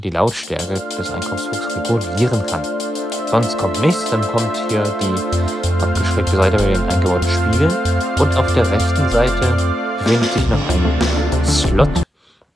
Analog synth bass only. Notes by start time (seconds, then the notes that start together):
5.32 F2
5.64 F2
5.96 F2
6.27 F2
6.59 F1
6.90 F2
7.22 F2
7.53 F2
7.85 F2
8.17 F2
8.48 F2
8.80 F2
9.11 F1
9.43 F2
10.38 D2
10.69 D2
11.01 D2
11.32 D2
11.64 D1
11.96 D2